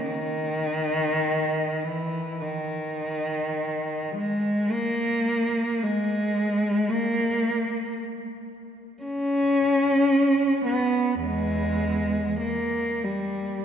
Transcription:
0, 0, Header, 1, 2, 480
1, 0, Start_track
1, 0, Key_signature, 5, "minor"
1, 0, Tempo, 500000
1, 13099, End_track
2, 0, Start_track
2, 0, Title_t, "Cello"
2, 0, Program_c, 0, 42
2, 42, Note_on_c, 0, 51, 50
2, 1756, Note_off_c, 0, 51, 0
2, 1761, Note_on_c, 0, 52, 41
2, 2320, Note_off_c, 0, 52, 0
2, 2322, Note_on_c, 0, 51, 45
2, 3994, Note_on_c, 0, 56, 48
2, 3998, Note_off_c, 0, 51, 0
2, 4520, Note_off_c, 0, 56, 0
2, 4520, Note_on_c, 0, 58, 59
2, 5597, Note_on_c, 0, 56, 54
2, 5598, Note_off_c, 0, 58, 0
2, 6616, Note_on_c, 0, 58, 55
2, 6627, Note_off_c, 0, 56, 0
2, 7645, Note_off_c, 0, 58, 0
2, 8667, Note_on_c, 0, 61, 69
2, 10186, Note_off_c, 0, 61, 0
2, 10226, Note_on_c, 0, 59, 51
2, 10765, Note_on_c, 0, 40, 44
2, 10767, Note_off_c, 0, 59, 0
2, 10769, Note_on_c, 0, 56, 48
2, 11868, Note_off_c, 0, 40, 0
2, 11905, Note_on_c, 0, 58, 44
2, 11908, Note_off_c, 0, 56, 0
2, 12498, Note_off_c, 0, 58, 0
2, 12516, Note_on_c, 0, 55, 40
2, 13099, Note_off_c, 0, 55, 0
2, 13099, End_track
0, 0, End_of_file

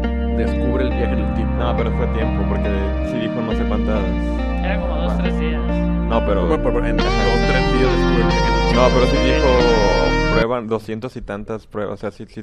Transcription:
0, 0, Header, 1, 5, 480
1, 0, Start_track
1, 0, Tempo, 869565
1, 22, Time_signature, 4, 2, 24, 8
1, 5754, End_track
2, 0, Start_track
2, 0, Title_t, "Electric slide guitar"
2, 0, Program_c, 0, 29
2, 3871, Note_on_c, 0, 67, 93
2, 4373, Note_off_c, 0, 67, 0
2, 4373, Note_on_c, 0, 65, 93
2, 4585, Note_on_c, 0, 70, 95
2, 4608, Note_off_c, 0, 65, 0
2, 4807, Note_off_c, 0, 70, 0
2, 4827, Note_on_c, 0, 72, 108
2, 5282, Note_off_c, 0, 72, 0
2, 5301, Note_on_c, 0, 70, 100
2, 5754, Note_off_c, 0, 70, 0
2, 5754, End_track
3, 0, Start_track
3, 0, Title_t, "Clean electric guitar"
3, 0, Program_c, 1, 27
3, 22, Note_on_c, 1, 58, 78
3, 261, Note_on_c, 1, 62, 74
3, 262, Note_off_c, 1, 58, 0
3, 500, Note_off_c, 1, 62, 0
3, 503, Note_on_c, 1, 60, 64
3, 982, Note_off_c, 1, 60, 0
3, 984, Note_on_c, 1, 58, 73
3, 1223, Note_off_c, 1, 58, 0
3, 1223, Note_on_c, 1, 63, 61
3, 1453, Note_off_c, 1, 63, 0
3, 1460, Note_on_c, 1, 63, 71
3, 1938, Note_on_c, 1, 58, 74
3, 1941, Note_off_c, 1, 63, 0
3, 2180, Note_off_c, 1, 58, 0
3, 2183, Note_on_c, 1, 62, 69
3, 2420, Note_off_c, 1, 62, 0
3, 2422, Note_on_c, 1, 60, 65
3, 2899, Note_on_c, 1, 58, 79
3, 2902, Note_off_c, 1, 60, 0
3, 3139, Note_on_c, 1, 62, 63
3, 3141, Note_off_c, 1, 58, 0
3, 3374, Note_off_c, 1, 62, 0
3, 3381, Note_on_c, 1, 62, 67
3, 3856, Note_on_c, 1, 58, 94
3, 3861, Note_off_c, 1, 62, 0
3, 4099, Note_off_c, 1, 58, 0
3, 4100, Note_on_c, 1, 62, 85
3, 4339, Note_off_c, 1, 62, 0
3, 4341, Note_on_c, 1, 60, 83
3, 4818, Note_on_c, 1, 58, 89
3, 4822, Note_off_c, 1, 60, 0
3, 5057, Note_on_c, 1, 63, 79
3, 5060, Note_off_c, 1, 58, 0
3, 5292, Note_off_c, 1, 63, 0
3, 5298, Note_on_c, 1, 63, 91
3, 5754, Note_off_c, 1, 63, 0
3, 5754, End_track
4, 0, Start_track
4, 0, Title_t, "Analog synth pad"
4, 0, Program_c, 2, 89
4, 0, Note_on_c, 2, 58, 67
4, 0, Note_on_c, 2, 74, 80
4, 26, Note_on_c, 2, 55, 63
4, 27, Note_on_c, 2, 51, 83
4, 29, Note_on_c, 2, 48, 75
4, 1922, Note_off_c, 2, 58, 0
4, 1925, Note_off_c, 2, 51, 0
4, 1925, Note_off_c, 2, 55, 0
4, 1926, Note_off_c, 2, 48, 0
4, 1944, Note_on_c, 2, 53, 74
4, 1948, Note_on_c, 2, 58, 69
4, 3839, Note_off_c, 2, 74, 0
4, 3844, Note_off_c, 2, 53, 0
4, 3846, Note_off_c, 2, 58, 0
4, 3858, Note_on_c, 2, 70, 86
4, 3860, Note_on_c, 2, 53, 82
4, 3860, Note_on_c, 2, 60, 68
4, 3860, Note_on_c, 2, 74, 78
4, 3861, Note_on_c, 2, 51, 80
4, 5754, Note_off_c, 2, 51, 0
4, 5754, Note_off_c, 2, 53, 0
4, 5754, Note_off_c, 2, 60, 0
4, 5754, Note_off_c, 2, 70, 0
4, 5754, Note_off_c, 2, 74, 0
4, 5754, End_track
5, 0, Start_track
5, 0, Title_t, "Sub bass"
5, 0, Program_c, 3, 38
5, 24, Note_on_c, 3, 36, 97
5, 721, Note_off_c, 3, 36, 0
5, 739, Note_on_c, 3, 36, 97
5, 968, Note_off_c, 3, 36, 0
5, 978, Note_on_c, 3, 36, 100
5, 1678, Note_off_c, 3, 36, 0
5, 1940, Note_on_c, 3, 34, 89
5, 2639, Note_off_c, 3, 34, 0
5, 2661, Note_on_c, 3, 34, 90
5, 3600, Note_off_c, 3, 34, 0
5, 3617, Note_on_c, 3, 27, 81
5, 3847, Note_off_c, 3, 27, 0
5, 3856, Note_on_c, 3, 29, 117
5, 4201, Note_off_c, 3, 29, 0
5, 4218, Note_on_c, 3, 29, 99
5, 4562, Note_off_c, 3, 29, 0
5, 4573, Note_on_c, 3, 31, 101
5, 5057, Note_on_c, 3, 34, 92
5, 5065, Note_off_c, 3, 31, 0
5, 5288, Note_off_c, 3, 34, 0
5, 5299, Note_on_c, 3, 27, 94
5, 5528, Note_off_c, 3, 27, 0
5, 5542, Note_on_c, 3, 27, 87
5, 5754, Note_off_c, 3, 27, 0
5, 5754, End_track
0, 0, End_of_file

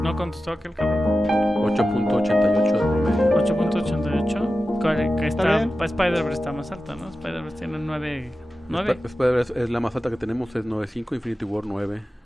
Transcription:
0, 0, Header, 1, 2, 480
1, 0, Start_track
1, 0, Key_signature, -3, "major"
1, 0, Tempo, 501253
1, 764, Time_signature, 4, 2, 24, 8
1, 2679, Tempo, 520833
1, 3639, Tempo, 561272
1, 9565, End_track
2, 0, Start_track
2, 0, Title_t, "Grand piano"
2, 0, Program_c, 0, 0
2, 0, Note_on_c, 0, 39, 47
2, 0, Note_on_c, 0, 75, 54
2, 0, Note_on_c, 0, 82, 55
2, 0, Note_on_c, 0, 87, 71
2, 140, Note_off_c, 0, 39, 0
2, 494, Note_off_c, 0, 75, 0
2, 494, Note_off_c, 0, 82, 0
2, 526, Note_off_c, 0, 87, 0
2, 752, Note_on_c, 0, 75, 60
2, 765, Note_on_c, 0, 39, 47
2, 996, Note_off_c, 0, 39, 0
2, 1006, Note_on_c, 0, 56, 37
2, 1013, Note_on_c, 0, 60, 37
2, 1016, Note_on_c, 0, 63, 37
2, 1177, Note_off_c, 0, 56, 0
2, 1181, Note_off_c, 0, 60, 0
2, 1183, Note_off_c, 0, 63, 0
2, 1236, Note_off_c, 0, 75, 0
2, 1237, Note_on_c, 0, 79, 66
2, 1249, Note_on_c, 0, 56, 36
2, 1254, Note_on_c, 0, 60, 37
2, 1256, Note_on_c, 0, 63, 44
2, 1418, Note_off_c, 0, 56, 0
2, 1421, Note_off_c, 0, 60, 0
2, 1422, Note_off_c, 0, 63, 0
2, 1489, Note_on_c, 0, 56, 41
2, 1492, Note_on_c, 0, 60, 36
2, 1495, Note_on_c, 0, 63, 44
2, 1656, Note_off_c, 0, 56, 0
2, 1658, Note_off_c, 0, 60, 0
2, 1660, Note_off_c, 0, 63, 0
2, 1714, Note_off_c, 0, 79, 0
2, 1717, Note_on_c, 0, 77, 58
2, 1728, Note_on_c, 0, 44, 46
2, 1954, Note_off_c, 0, 44, 0
2, 1972, Note_on_c, 0, 56, 38
2, 1973, Note_on_c, 0, 60, 39
2, 1977, Note_on_c, 0, 63, 45
2, 2138, Note_off_c, 0, 56, 0
2, 2139, Note_off_c, 0, 60, 0
2, 2141, Note_off_c, 0, 63, 0
2, 2195, Note_off_c, 0, 77, 0
2, 2195, Note_on_c, 0, 75, 66
2, 2209, Note_on_c, 0, 56, 38
2, 2214, Note_on_c, 0, 63, 40
2, 2215, Note_on_c, 0, 60, 39
2, 2377, Note_off_c, 0, 56, 0
2, 2380, Note_off_c, 0, 63, 0
2, 2381, Note_off_c, 0, 60, 0
2, 2452, Note_on_c, 0, 56, 41
2, 2455, Note_on_c, 0, 60, 46
2, 2459, Note_on_c, 0, 63, 43
2, 2621, Note_off_c, 0, 56, 0
2, 2623, Note_off_c, 0, 60, 0
2, 2626, Note_off_c, 0, 63, 0
2, 2678, Note_on_c, 0, 70, 59
2, 2679, Note_off_c, 0, 75, 0
2, 2695, Note_on_c, 0, 39, 55
2, 2917, Note_off_c, 0, 39, 0
2, 2922, Note_on_c, 0, 56, 41
2, 2928, Note_on_c, 0, 58, 36
2, 2931, Note_on_c, 0, 65, 42
2, 2998, Note_off_c, 0, 70, 0
2, 3037, Note_on_c, 0, 72, 64
2, 3091, Note_off_c, 0, 56, 0
2, 3095, Note_off_c, 0, 58, 0
2, 3097, Note_off_c, 0, 65, 0
2, 3151, Note_on_c, 0, 74, 65
2, 3155, Note_off_c, 0, 72, 0
2, 3159, Note_on_c, 0, 56, 38
2, 3162, Note_on_c, 0, 58, 38
2, 3167, Note_on_c, 0, 65, 37
2, 3330, Note_off_c, 0, 56, 0
2, 3333, Note_off_c, 0, 58, 0
2, 3336, Note_off_c, 0, 65, 0
2, 3405, Note_on_c, 0, 56, 37
2, 3407, Note_on_c, 0, 58, 37
2, 3411, Note_on_c, 0, 65, 39
2, 3578, Note_off_c, 0, 56, 0
2, 3579, Note_off_c, 0, 58, 0
2, 3582, Note_off_c, 0, 65, 0
2, 3650, Note_on_c, 0, 39, 39
2, 3869, Note_off_c, 0, 39, 0
2, 3881, Note_on_c, 0, 56, 36
2, 3883, Note_on_c, 0, 58, 35
2, 3885, Note_on_c, 0, 65, 40
2, 4047, Note_off_c, 0, 56, 0
2, 4049, Note_off_c, 0, 58, 0
2, 4050, Note_off_c, 0, 65, 0
2, 4116, Note_on_c, 0, 58, 28
2, 4117, Note_on_c, 0, 56, 30
2, 4121, Note_on_c, 0, 65, 31
2, 4287, Note_off_c, 0, 58, 0
2, 4288, Note_off_c, 0, 56, 0
2, 4291, Note_off_c, 0, 65, 0
2, 4314, Note_off_c, 0, 74, 0
2, 4352, Note_on_c, 0, 56, 29
2, 4357, Note_on_c, 0, 58, 30
2, 4362, Note_on_c, 0, 65, 35
2, 4526, Note_off_c, 0, 56, 0
2, 4529, Note_off_c, 0, 58, 0
2, 4533, Note_off_c, 0, 65, 0
2, 4580, Note_on_c, 0, 75, 38
2, 4589, Note_on_c, 0, 39, 32
2, 4591, Note_on_c, 0, 46, 33
2, 4794, Control_c, 0, 64, 127
2, 5558, Note_on_c, 0, 67, 31
2, 5577, Note_off_c, 0, 75, 0
2, 5577, Note_on_c, 0, 70, 26
2, 5590, Note_on_c, 0, 75, 32
2, 7375, Note_off_c, 0, 39, 0
2, 7377, Note_off_c, 0, 46, 0
2, 8344, Note_off_c, 0, 67, 0
2, 8363, Note_off_c, 0, 70, 0
2, 8376, Note_off_c, 0, 75, 0
2, 9565, End_track
0, 0, End_of_file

